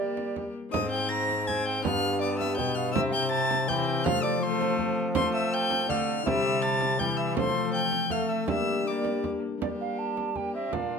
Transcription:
0.00 0.52 G3 medium
0.00 0.74 G3 soft
0.00 0.53 A#3 medium
0.00 0.73 A#3 soft
0.00 0.53 G4 medium
0.00 0.74 G4 soft
0.00 0.35 D5 medium
0.17 frame drum soft
0.36 frame drum medium
0.69 1.85 G#2 medium
0.69 1.83 C4 medium
0.69 1.84 D#4 medium
0.69 0.90 D#5 medium
0.69 0.89 D#6 loud
0.73 1.80 G#2 medium
0.73 1.43 C4 medium
0.73 frame drum medium
0.91 1.09 G5 medium
0.91 1.11 G6 loud
1.09 1.48 A#5 loud
1.09 1.49 A#6 loud
1.29 frame drum soft
1.47 1.86 C4 medium
1.47 1.65 G#5 medium
1.47 1.67 G#6 medium
1.47 frame drum medium
1.65 1.83 G5 medium
1.65 1.84 G6 loud
1.80 2.96 G2 medium
1.80 2.94 B3 medium
1.80 2.95 D4 medium
1.80 2.92 G4 soft
1.84 2.59 G2 medium
1.84 2.20 B3 medium
1.84 1.89 G5 medium
1.84 2.20 F6 loud
1.84 frame drum medium
1.88 2.21 F5 medium
2.20 2.96 B3 medium
2.20 2.38 D5 medium
2.20 2.38 D6 loud
2.38 2.57 E5 medium
2.38 2.56 E6 loud
2.38 frame drum medium
2.57 2.96 B2 medium
2.57 2.76 G5 loud
2.57 2.76 G6 medium
2.57 frame drum medium
2.75 2.94 F5 medium
2.75 2.92 F6 medium
2.90 4.06 C3 medium
2.90 3.63 C4 medium
2.90 3.64 E4 medium
2.90 3.65 G4 medium
2.90 3.00 E6 loud
2.95 3.70 C3 medium
2.95 3.68 C4 medium
2.95 3.14 E5 loud
2.95 frame drum medium
3.12 3.29 G5 loud
3.12 3.30 G6 loud
3.29 3.69 A5 loud
3.29 3.70 A6 loud
3.51 frame drum medium
3.64 4.06 E3 medium
3.64 4.01 C4 medium
3.64 4.05 E4 medium
3.64 4.06 G4 medium
3.64 4.04 G5 medium
3.68 4.07 E3 medium
3.68 4.07 C4 medium
3.68 4.06 G6 loud
3.68 frame drum medium
4.02 5.88 F3 medium
4.02 6.27 F3 medium
4.02 4.42 A3 medium
4.02 4.38 C4 medium
4.02 4.39 F4 medium
4.02 4.40 A4 medium
4.02 4.22 F5 loud
4.02 4.25 F6 loud
4.02 frame drum medium
4.22 4.42 D5 loud
4.22 4.44 D6 loud
4.39 5.14 A3 loud
4.39 5.84 C4 medium
4.39 5.85 F4 medium
4.39 5.86 A4 medium
4.39 4.92 C5 medium
4.39 4.97 C6 loud
4.61 frame drum medium
4.78 frame drum medium
5.14 5.87 A3 medium
5.14 5.20 C5 loud
5.14 5.32 C6 loud
5.14 frame drum loud
5.34 5.52 E5 medium
5.34 5.55 E6 loud
5.53 5.91 G5 loud
5.53 5.91 G6 loud
5.70 frame drum medium
5.85 6.27 D3 medium
5.85 6.25 D3 medium
5.85 6.25 A3 medium
5.85 6.21 C4 medium
5.85 6.26 F4 medium
5.85 6.26 A4 medium
5.90 6.24 F5 medium
5.90 6.28 F6 loud
5.90 frame drum medium
6.22 7.01 C3 medium
6.22 7.38 C3 medium
6.22 7.31 C4 medium
6.22 7.36 E4 medium
6.22 7.37 G4 medium
6.22 6.61 E5 loud
6.26 6.98 G3 medium
6.26 6.64 E6 loud
6.26 frame drum medium
6.62 6.98 A5 loud
6.62 7.01 A6 loud
6.81 frame drum medium
6.99 7.38 E3 medium
6.99 7.37 G3 medium
6.99 7.05 G5 medium
6.99 7.18 G6 loud
6.99 frame drum medium
7.17 7.35 E5 medium
7.17 7.36 E6 medium
7.33 8.50 F3 medium
7.33 7.84 F3 medium
7.33 8.10 A3 medium
7.33 8.48 C4 medium
7.33 8.49 F4 medium
7.33 8.49 A4 medium
7.33 7.72 C5 loud
7.37 7.73 C6 loud
7.37 frame drum medium
7.73 8.13 G5 loud
7.73 8.13 G6 loud
7.92 frame drum soft
8.10 8.50 A3 medium
8.10 8.29 F5 medium
8.10 8.30 F6 medium
8.10 frame drum medium
8.29 8.48 E5 medium
8.29 8.47 E6 medium
8.45 9.43 G3 medium
8.45 9.60 G3 medium
8.45 8.82 A#3 medium
8.45 8.86 A#3 medium
8.45 8.83 D4 soft
8.45 8.84 G4 soft
8.45 8.85 E5 medium
8.45 8.89 E6 loud
8.45 frame drum medium
8.83 9.56 A#3 medium
8.83 9.42 A#3 medium
8.83 9.57 D4 medium
8.83 9.59 G4 medium
8.88 9.24 D5 medium
8.88 9.25 D6 medium
9.05 frame drum medium
9.24 frame drum medium
9.58 10.74 G3 soft
9.58 10.68 G3 medium
9.58 10.67 A#3 soft
9.58 10.69 D4 soft
9.58 10.73 G4 soft
9.62 10.32 A#3 medium
9.62 10.33 G4 medium
9.62 9.68 D5 medium
9.62 frame drum medium
9.81 10.00 F5 medium
9.99 10.38 A5 medium
10.17 frame drum soft
10.36 10.56 A#3 soft
10.36 10.74 G4 soft
10.36 10.54 G5 medium
10.36 frame drum soft
10.54 10.74 C4 medium
10.54 10.75 E5 medium
10.68 10.98 A#3 soft
10.68 10.98 D4 soft
10.68 10.98 F4 soft
10.72 10.98 A#2 soft
10.72 10.98 A#2 medium
10.72 10.98 D4 medium
10.72 10.98 F4 medium
10.72 10.98 F5 medium
10.72 frame drum medium

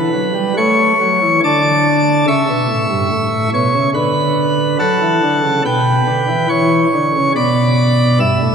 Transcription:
0.00 0.54 B4 medium
0.00 0.54 B5 loud
0.13 0.32 F#3 medium
0.34 0.53 G3 medium
0.57 0.93 A3 medium
0.57 1.40 C#5 medium
0.57 1.40 C#6 loud
1.01 1.19 F#3 medium
1.22 1.40 E3 medium
1.44 2.25 D3 medium
1.44 2.25 D5 medium
1.44 2.26 A5 medium
1.44 2.25 D6 loud
2.27 2.45 C#3 medium
2.27 3.50 E5 medium
2.27 3.50 C#6 medium
2.27 3.50 E6 loud
2.49 2.67 B2 medium
2.69 2.87 A2 medium
2.90 3.08 G2 medium
3.12 3.47 A2 medium
3.54 3.71 B2 medium
3.54 3.89 C#5 medium
3.54 3.90 C#6 loud
3.75 3.92 C#3 medium
3.94 4.77 D3 medium
3.94 4.77 B4 medium
3.94 4.77 B5 loud
4.79 4.97 F#3 medium
4.79 5.62 A4 medium
4.79 5.62 F#5 medium
4.79 5.62 A5 loud
5.02 5.20 E3 medium
5.23 5.41 D3 medium
5.44 5.62 C#3 medium
5.65 6.01 B2 medium
5.65 6.48 B4 medium
5.65 6.48 G5 medium
5.65 6.48 B5 loud
6.08 6.26 D3 medium
6.29 6.47 E3 medium
6.49 6.86 E3 medium
6.49 7.32 C#5 medium
6.49 7.32 C#6 loud
6.94 7.11 D3 medium
7.15 7.33 C#3 medium
7.36 8.18 B2 medium
7.36 8.18 D5 medium
7.36 8.18 B5 medium
7.36 8.18 D6 loud
8.20 8.38 G2 medium
8.20 8.54 E5 loud
8.20 8.54 E6 loud
8.42 8.54 A2 medium

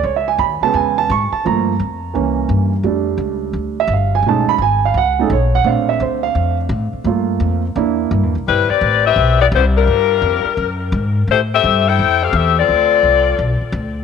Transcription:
0.03 0.38 C#2 medium
0.03 0.15 C#5 medium
0.16 0.28 E5 medium
0.28 0.39 G#5 medium
0.38 0.60 D#2 medium
0.38 0.61 B5 medium
0.61 1.07 C#3 medium
0.61 1.08 G#3 soft
0.61 1.08 B3 medium
0.61 0.74 A5 medium
0.61 muted upright bass stroke soft
0.74 1.08 E2 medium
0.74 0.97 G#5 medium
0.98 1.10 A5 medium
1.09 1.31 G#2 loud
1.09 1.33 C#6 medium
1.32 1.44 A5 medium
1.32 muted upright bass stroke soft
1.45 1.79 G2 medium
1.45 1.71 F3 soft
1.45 1.72 A3 soft
1.45 1.72 A#3 medium
1.45 2.47 A#5 medium
1.79 2.14 F2 medium
2.14 2.48 C2 medium
2.14 2.69 E3 medium
2.14 2.70 A#3 soft
2.14 2.70 C#4 medium
2.49 2.83 G2 loud
2.83 3.17 F2 medium
2.83 4.21 G3 soft
2.83 4.22 A3 soft
2.83 4.22 D4 medium
3.18 3.53 C#2 medium
3.53 3.87 D2 medium
3.80 3.91 E5 medium
3.88 4.22 G1 loud
3.94 4.14 F5 medium
4.15 4.26 G#5 medium
4.23 4.45 B1 medium
4.23 4.52 G#3 medium
4.27 4.53 A3 soft
4.27 4.53 C#4 soft
4.27 4.53 D#4 medium
4.27 4.49 A5 medium
4.46 4.61 B5 loud
4.46 muted upright bass stroke soft
4.58 4.94 G#1 medium
4.58 4.84 G#5 medium
4.85 4.97 F5 medium
4.94 5.29 C#2 medium
4.94 5.19 F#5 medium
5.19 5.30 G#3 soft
5.19 5.31 A3 soft
5.19 5.31 C#4 soft
5.19 5.31 D#4 medium
5.19 5.32 A4 medium
5.30 5.64 B1 loud
5.30 5.54 C#5 medium
5.55 5.67 F#5 medium
5.64 5.99 A#1 medium
5.64 7.02 A3 medium
5.64 7.02 C4 soft
5.64 7.03 D4 medium
5.64 5.89 F5 medium
5.89 6.01 E5 medium
6.00 6.34 D2 medium
6.00 6.24 C5 medium
6.23 6.56 F5 medium
6.35 6.69 F2 medium
6.69 6.92 A2 loud
6.93 muted upright bass stroke soft
7.04 7.39 G2 medium
7.04 7.61 A3 soft
7.04 7.62 A#3 soft
7.04 7.62 F4 medium
7.40 7.75 F2 medium
7.76 8.10 E2 medium
7.76 8.32 A#3 medium
7.76 8.32 D4 medium
7.76 8.32 E4 medium
8.11 8.23 G2 loud
8.23 8.34 E2 medium
8.35 8.46 C2 medium
8.48 8.69 G1 medium
8.48 8.69 G3 medium
8.48 8.69 C4 medium
8.48 8.69 E4 medium
8.48 8.69 B4 medium
8.70 9.05 C4 medium
8.70 9.05 G4 medium
8.70 9.05 B4 medium
8.70 9.05 D5 loud
8.70 muted upright bass stroke soft
8.81 9.15 A1 medium
9.06 9.39 C4 medium
9.06 9.39 G4 medium
9.06 9.39 B4 medium
9.06 9.39 E5 loud
9.16 9.51 B1 loud
9.40 9.46 B3 medium
9.40 9.47 E4 medium
9.40 9.46 G4 medium
9.40 9.46 D5 loud
9.52 9.86 C2 loud
9.52 9.65 G3 medium
9.52 9.65 B3 medium
9.52 9.65 E4 medium
9.52 9.65 C5 medium
9.78 10.55 G3 medium
9.78 10.55 D4 medium
9.78 10.55 F4 medium
9.78 10.78 A#4 loud
9.87 10.21 G2 medium
10.22 10.44 F2 loud
10.45 muted upright bass stroke soft
10.57 10.92 F#2 medium
10.92 11.27 G#2 loud
11.28 11.62 A2 medium
11.28 11.41 A3 medium
11.28 11.41 E4 medium
11.28 11.41 C5 loud
11.32 11.41 G4 medium
11.54 11.86 C4 medium
11.54 11.85 G4 medium
11.54 11.85 A4 medium
11.54 11.86 E5 loud
11.64 11.97 G2 medium
11.88 12.23 E4 medium
11.88 12.22 A4 loud
11.88 12.22 C5 medium
11.88 12.22 G5 loud
11.99 12.32 F2 medium
12.23 12.35 C4 medium
12.23 12.35 G4 medium
12.23 12.34 A4 medium
12.23 12.35 F5 loud
12.33 12.67 E2 loud
12.33 12.58 G4 medium
12.33 12.58 E5 medium
12.37 12.58 C4 medium
12.37 12.58 A4 medium
12.59 13.36 C4 medium
12.59 13.59 F4 medium
12.59 13.59 A4 medium
12.59 13.59 D5 loud
12.69 13.03 D2 medium
13.03 13.37 C2 medium
13.38 13.60 B1 medium
13.61 muted upright bass stroke soft
13.72 14.03 D2 loud

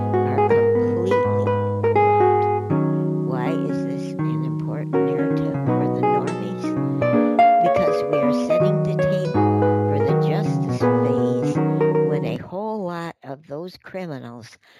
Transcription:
0.00 1.23 G#2 medium
0.00 1.22 G#3 soft
0.00 0.74 B3 soft
0.00 0.13 F#4 soft
0.00 0.37 G#4 soft
0.14 0.74 F#4 medium
0.38 0.50 G#4 medium
0.50 1.11 A#4 loud
0.75 2.71 B3 soft
1.11 1.46 B4 loud
1.25 2.71 G#2 medium
1.47 1.84 B4 medium
1.84 1.95 A#4 medium
1.96 2.57 G#4 loud
2.20 4.05 F#4 medium
2.70 4.16 D#3 medium
2.70 5.65 F#3 soft
2.70 3.46 C#4 soft
3.46 3.68 C#4 soft
3.69 4.17 C#4 soft
4.19 5.29 D#3 medium
4.93 5.16 C#4 medium
4.93 5.65 F#4 medium
4.93 5.65 A#4 medium
5.19 5.65 C#4 medium
5.30 5.54 D#3 medium
5.54 5.66 C#3 medium
5.66 7.00 B2 medium
5.66 7.13 F#3 soft
5.66 6.63 D#4 soft
5.66 6.27 F#4 soft
5.66 6.03 B4 soft
6.03 6.17 G#4 medium
6.27 7.13 A4 medium
6.64 7.11 D#4 soft
6.76 7.00 C#3 medium
7.01 7.13 B2 medium
7.01 7.38 D5 loud
7.13 8.59 A#3 medium
7.13 8.22 D4 soft
7.13 7.86 G#4 soft
7.13 7.66 B4 soft
7.39 7.75 F5 loud
7.66 7.75 C#5 medium
7.76 8.12 D5 medium
7.87 8.59 G#4 soft
7.87 8.59 B4 medium
8.13 8.49 D5 medium
8.23 8.47 B3 medium
8.50 9.35 D#5 medium
8.60 9.32 D#3 medium
8.60 9.34 F#3 soft
8.60 9.33 F#4 soft
8.99 9.25 C#5 medium
9.25 9.60 B4 medium
9.34 10.08 G#2 medium
9.34 10.06 D#4 soft
9.34 10.07 F#4 soft
9.34 10.09 G#4 medium
9.62 9.97 B4 medium
10.00 10.82 A#4 medium
10.08 10.68 D#3 medium
10.08 10.81 F#3 soft
10.08 10.81 F#4 soft
10.45 10.69 C#3 medium
10.69 10.80 B2 medium
10.80 11.17 A#2 medium
10.80 11.53 A#3 medium
10.80 11.55 B3 medium
10.80 11.54 G#4 medium
10.80 11.54 B4 medium
11.17 11.42 B2 medium
11.42 11.55 D3 medium
11.55 12.36 D#3 medium
11.55 12.36 F#3 soft
11.55 12.36 C#4 soft
11.55 12.36 F#4 soft
11.55 11.80 A#4 soft
11.81 11.92 A#4 medium
11.95 12.17 A#4 medium

